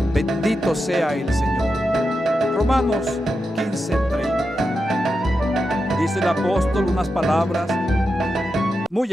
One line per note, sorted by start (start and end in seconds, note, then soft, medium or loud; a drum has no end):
0.00 0.59 E3 medium
0.14 0.58 G3 medium
0.14 0.58 C#4 medium
0.14 0.58 E4 medium
0.14 pandeiro soft
0.14 maracas soft
0.28 pandeiro medium
0.28 tamborim medium
0.28 maracas medium
0.43 pandeiro medium
0.43 tamborim medium
0.43 maracas medium
0.62 1.25 D3 medium
0.62 1.07 F#3 medium
0.62 1.07 A3 medium
0.62 1.07 C#4 medium
0.62 pandeiro medium
0.62 tamborim medium
0.62 maracas medium
0.62 surdo medium
0.80 pandeiro soft
0.80 maracas soft
0.94 pandeiro medium
0.94 tamborim medium
1.09 1.39 F#3 medium
1.09 1.39 A3 medium
1.09 1.39 C#4 medium
1.09 pandeiro medium
1.09 maracas medium
1.28 1.91 A2 medium
1.28 1.61 A5 medium
1.28 pandeiro medium
1.28 tamborim medium
1.28 maracas medium
1.28 surdo loud
1.45 1.89 F#3 medium
1.45 1.90 A3 medium
1.45 1.90 C#4 medium
1.45 pandeiro soft
1.45 maracas soft
1.59 2.56 E5 medium
1.59 pandeiro medium
1.59 surdo medium
1.75 pandeiro medium
1.75 maracas medium
1.93 2.57 E3 medium
1.93 2.25 B3 medium
1.93 2.25 D4 medium
1.93 2.25 G#4 medium
1.93 pandeiro medium
1.93 tamborim medium
1.93 maracas medium
1.93 surdo medium
2.11 pandeiro soft
2.11 maracas soft
2.26 pandeiro medium
2.26 tamborim medium
2.41 2.70 B3 medium
2.41 2.70 D4 medium
2.41 2.71 G#4 medium
2.41 pandeiro medium
2.41 tamborim medium
2.41 maracas medium
2.60 3.23 B2 medium
2.60 pandeiro medium
2.60 maracas medium
2.60 surdo medium
2.78 3.22 B3 medium
2.78 3.22 D4 medium
2.78 3.22 G#4 medium
2.78 pandeiro soft
2.78 maracas soft
2.92 pandeiro medium
2.92 tamborim medium
2.92 maracas medium
3.07 pandeiro medium
3.07 tamborim medium
3.07 maracas medium
3.25 3.89 A2 medium
3.25 3.57 E3 medium
3.25 3.57 A3 medium
3.25 3.57 C#4 medium
3.25 pandeiro medium
3.25 tamborim medium
3.25 maracas medium
3.25 surdo medium
3.44 pandeiro soft
3.44 maracas soft
3.58 pandeiro medium
3.58 tamborim medium
3.72 3.91 E3 medium
3.72 4.02 A3 medium
3.72 4.02 C#4 medium
3.72 pandeiro medium
3.72 maracas medium
3.92 4.09 E3 medium
3.92 4.08 C#5 medium
3.92 pandeiro medium
3.92 tamborim medium
3.92 maracas medium
3.92 surdo loud
4.10 4.54 E3 medium
4.10 4.54 A3 medium
4.10 4.54 C#4 medium
4.10 4.26 D5 medium
4.10 pandeiro soft
4.10 maracas soft
4.23 4.40 E5 medium
4.23 pandeiro medium
4.23 maracas medium
4.38 4.56 F5 medium
4.38 pandeiro medium
4.38 maracas medium
4.57 5.21 A2 medium
4.57 4.77 F#3 medium
4.57 4.78 B3 medium
4.57 4.78 D4 medium
4.57 4.74 F#5 medium
4.57 pandeiro medium
4.57 tamborim medium
4.57 maracas medium
4.57 surdo medium
4.76 4.91 G5 medium
4.76 pandeiro soft
4.76 maracas soft
4.88 5.34 F#3 soft
4.88 5.34 B3 medium
4.88 5.35 D4 medium
4.88 5.05 A5 loud
4.88 pandeiro medium
4.88 tamborim medium
4.88 maracas medium
5.04 5.22 A#5 loud
5.04 pandeiro medium
5.04 tamborim medium
5.04 maracas medium
5.22 5.87 A2 medium
5.22 5.39 B5 loud
5.22 pandeiro medium
5.22 maracas medium
5.22 surdo loud
5.40 5.69 F#3 medium
5.40 5.69 B3 medium
5.40 5.69 D4 medium
5.40 5.56 D5 medium
5.40 pandeiro soft
5.40 maracas soft
5.54 5.71 F#5 medium
5.54 pandeiro medium
5.54 tamborim medium
5.69 6.33 G3 medium
5.69 6.33 B3 medium
5.69 6.33 D4 medium
5.69 5.87 A5 loud
5.69 pandeiro medium
5.69 tamborim medium
5.69 maracas medium
5.89 6.52 G2 medium
5.89 6.06 B5 loud
5.89 pandeiro medium
5.89 tamborim medium
5.89 maracas medium
5.89 surdo medium
6.07 6.23 G5 medium
6.07 pandeiro soft
6.07 maracas soft
6.21 6.38 D5 medium
6.21 pandeiro medium
6.21 tamborim medium
6.36 6.66 G3 medium
6.36 6.66 B3 medium
6.36 6.66 D4 medium
6.36 6.54 B4 medium
6.36 pandeiro medium
6.36 maracas medium
6.55 7.18 D3 medium
6.55 6.72 C#5 medium
6.55 pandeiro medium
6.55 tamborim medium
6.55 maracas medium
6.55 surdo loud
6.73 7.17 G3 medium
6.73 7.17 B3 medium
6.73 7.17 D4 medium
6.73 6.83 G4 medium
6.73 pandeiro soft
6.73 maracas soft
6.88 pandeiro medium
6.88 maracas medium
6.88 surdo medium
7.04 pandeiro medium
7.04 maracas medium
7.21 7.84 G2 medium
7.21 7.53 F#3 medium
7.21 7.53 B3 medium
7.21 7.53 E4 medium
7.21 pandeiro medium
7.21 tamborim medium
7.21 maracas medium
7.21 surdo medium
7.41 pandeiro soft
7.41 maracas soft
7.54 pandeiro medium
7.54 tamborim medium
7.54 maracas medium
7.69 7.98 F#3 medium
7.69 7.98 B3 medium
7.69 7.98 E4 medium
7.69 7.86 A5 medium
7.69 pandeiro medium
7.69 tamborim medium
7.69 maracas medium
7.87 8.50 G2 medium
7.87 8.04 G5 medium
7.87 pandeiro medium
7.87 maracas medium
7.87 surdo loud
8.06 8.49 F#3 medium
8.06 8.49 B3 medium
8.06 8.50 E4 medium
8.06 8.22 G#5 medium
8.06 pandeiro soft
8.06 maracas soft
8.20 8.37 A5 loud
8.20 pandeiro medium
8.20 tamborim medium
8.35 8.53 B5 loud
8.35 pandeiro medium
8.35 tamborim medium
8.35 maracas medium
8.54 8.86 A2 medium
8.54 8.85 G3 medium
8.54 8.85 C#4 medium
8.54 8.86 E4 medium
8.54 8.71 C#6 loud
8.54 pandeiro medium
8.54 tamborim medium
8.54 maracas medium
8.54 surdo medium
8.71 8.86 A5 medium
8.71 pandeiro soft
8.71 maracas soft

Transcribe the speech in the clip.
Bendito sea el Señor. Romanos 15:30. Dice el apóstol unas palabras muy